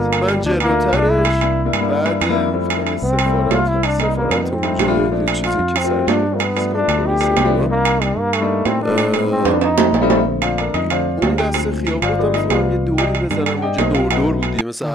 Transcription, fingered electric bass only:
Already playing: G1
0.44 D2
0.93 C2
1.73 G2
2.21 F2
3.02 C2
3.50 C2
4.30 F2
4.78 A#1
5.59 F2
6.07 G2
6.88 D2
7.37 C2
8.17 G2
8.66 A2
9.45 F2
9.93 A#1
10.74 F2
11.22 D2
12.02 G1
12.50 C2
13.30 G2
13.78 B1

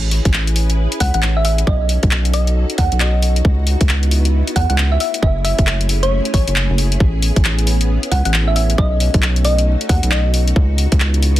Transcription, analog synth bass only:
Already playing: A1
0.25 A1
1.01 C#2
1.14 A1
1.67 B1
2.03 B1
2.78 D#2
2.92 B1
3.45 C#2
3.81 C#2
4.56 E2
4.70 C#2
5.23 F#1
5.59 F#1
6.34 A1
6.48 F#1
6.70 F#1
7.00 A1
7.36 A1
8.12 C#2
8.25 A1
8.78 B1
9.14 B1
9.89 D#2
10.03 B1
10.56 C#2
10.92 C#2

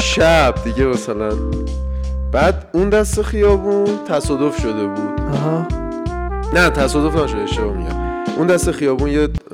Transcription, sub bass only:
Already playing: B1
0.21 C2
0.56 B1
1.15 C2
1.30 C2
2.40 D2
2.77 A1
2.98 B1
3.13 C2
5.18 A1
5.70 G1
6.06 B1
7.52 A#1
8.99 A1

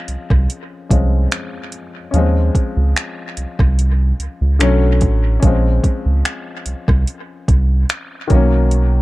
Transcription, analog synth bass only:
0.08 C2
0.30 C2
0.90 C2
2.13 D#2
2.77 C#2
3.37 C2
3.59 C2
4.19 C#2
4.41 C#2
4.60 B1
5.02 A1
5.43 A#1
6.06 C#2
6.66 C2
6.88 C2
7.48 C2
8.30 B1

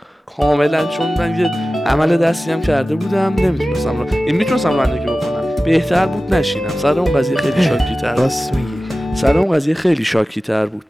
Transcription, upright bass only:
3.38 D2
4.11 A1
4.85 D2
5.58 B1
5.95 A1
6.32 G1
7.06 D2
7.80 D2
8.54 A1
9.27 D2

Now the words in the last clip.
کاملا چون من یه عمل دستی هم کرده بودم نمی‌تونستم را یعنی می‌تونستم رانندگی بکنم. بهتر بود نشینم. سر اون قضیه خیلی شاکی تر بود. راست میگی. سر اون قضیه خیلی شاکی تر بود.